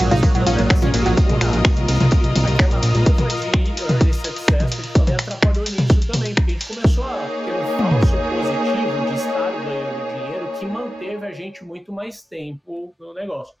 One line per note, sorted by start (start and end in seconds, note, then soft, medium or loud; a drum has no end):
0.00 3.03 G#2 medium
0.00 3.03 F#3 medium
0.00 3.03 A#3 medium
0.00 0.62 D#4 medium
0.00 4.95 F4 medium
0.00 0.31 G#4 medium
0.00 4.95 A#4 medium
0.00 4.95 D#5 medium
0.11 0.21 A#1 medium
0.11 0.19 D#4 loud
0.11 0.17 F4 loud
0.11 0.17 F5 medium
0.11 snare medium
0.11 closed hi-hat soft
0.11 mid tom loud
0.23 0.31 F#3 medium
0.23 0.29 A#3 medium
0.23 0.29 A#4 medium
0.23 kick loud
0.23 closed hi-hat medium
0.23 tambourine medium
0.35 0.44 A#1 medium
0.35 0.43 F#3 medium
0.35 0.41 F#4 medium
0.35 0.41 F#5 medium
0.35 closed hi-hat soft
0.46 0.56 A#1 loud
0.46 0.55 C#4 loud
0.46 0.53 F4 loud
0.46 0.53 F5 medium
0.46 open hi-hat loud
0.46 ride medium
0.46 tambourine medium
0.58 0.68 A#1 medium
0.58 0.67 F#3 medium
0.58 0.64 A#3 medium
0.58 0.64 A#4 medium
0.58 closed hi-hat soft
0.70 0.79 F#3 medium
0.70 0.76 F#4 medium
0.70 0.76 F#5 medium
0.70 finger snap loud
0.70 kick loud
0.70 snare loud
0.70 closed hi-hat medium
0.70 tambourine medium
0.82 0.92 A#1 medium
0.82 0.90 C#4 loud
0.82 0.88 F4 loud
0.82 0.88 F5 medium
0.82 closed hi-hat soft
0.82 mid tom loud
0.94 1.04 A#1 loud
0.94 1.02 F#3 medium
0.94 1.00 A#3 medium
0.94 1.00 A#4 medium
0.94 open hi-hat loud
0.94 ride medium
0.94 tambourine medium
1.05 1.15 A#1 medium
1.05 1.14 F#3 medium
1.05 1.12 F#4 medium
1.05 1.12 F#5 medium
1.05 snare medium
1.05 closed hi-hat soft
1.17 kick loud
1.17 closed hi-hat medium
1.17 tambourine medium
1.29 1.39 A#1 medium
1.29 closed hi-hat soft
1.29 mid tom loud
1.41 1.51 A#1 loud
1.41 finger snap medium
1.41 open hi-hat loud
1.41 ride medium
1.41 tambourine medium
1.53 1.63 A#1 medium
1.53 closed hi-hat soft
1.65 finger snap loud
1.65 kick loud
1.65 snare loud
1.65 closed hi-hat medium
1.65 tambourine medium
1.77 1.86 C2 medium
1.77 closed hi-hat soft
1.88 1.98 C2 loud
1.88 open hi-hat medium
1.88 ride medium
1.88 tambourine medium
2.00 2.10 C2 medium
2.00 snare soft
2.00 closed hi-hat soft
2.00 mid tom loud
2.11 kick loud
2.11 closed hi-hat medium
2.11 tambourine medium
2.24 2.33 C2 medium
2.24 closed hi-hat soft
2.35 2.45 C2 loud
2.35 open hi-hat loud
2.35 mid tom medium
2.35 ride medium
2.35 tambourine medium
2.47 2.57 C2 medium
2.47 snare soft
2.47 closed hi-hat soft
2.59 finger snap loud
2.59 kick loud
2.59 snare loud
2.59 closed hi-hat medium
2.59 tambourine medium
2.71 2.81 A#1 medium
2.71 closed hi-hat soft
2.82 2.93 A#1 loud
2.82 snare soft
2.82 open hi-hat medium
2.82 ride medium
2.82 tambourine medium
2.94 3.04 A#1 medium
2.94 snare medium
2.94 closed hi-hat soft
3.06 kick loud
3.06 closed hi-hat medium
3.18 closed hi-hat soft
3.18 mid tom loud
3.30 open hi-hat loud
3.30 ride medium
3.42 closed hi-hat soft
3.54 finger snap loud
3.54 kick loud
3.54 closed hi-hat medium
3.66 closed hi-hat soft
3.77 open hi-hat medium
3.77 ride medium
3.89 closed hi-hat soft
3.89 mid tom loud
4.01 kick loud
4.01 closed hi-hat medium
4.13 closed hi-hat soft
4.24 open hi-hat loud
4.24 ride medium
4.36 closed hi-hat soft
4.48 finger snap loud
4.48 kick loud
4.48 closed hi-hat medium
4.60 closed hi-hat soft
4.60 mid tom loud
4.72 open hi-hat medium
4.72 ride medium
4.84 closed hi-hat soft
4.95 kick loud
4.95 closed hi-hat medium
5.07 closed hi-hat soft
5.07 mid tom medium
5.19 finger snap medium
5.19 open hi-hat loud
5.19 ride medium
5.31 closed hi-hat soft
5.42 finger snap loud
5.42 kick loud
5.42 closed hi-hat medium
5.55 closed hi-hat soft
5.66 open hi-hat medium
5.66 ride medium
5.78 closed hi-hat soft
5.78 mid tom medium
5.90 kick loud
5.90 closed hi-hat medium
6.02 closed hi-hat soft
6.13 open hi-hat loud
6.13 mid tom medium
6.13 ride medium
6.26 closed hi-hat soft
6.37 finger snap loud
6.37 kick loud
6.37 closed hi-hat medium
6.49 closed hi-hat soft
6.61 open hi-hat medium
6.61 ride medium
6.73 closed hi-hat soft
6.84 10.94 A#3 medium
6.84 kick loud
6.92 11.01 D#4 medium
6.99 11.08 G#4 medium
7.06 11.15 C#5 medium
7.79 mid tom medium
7.91 floor tom medium
8.03 kick medium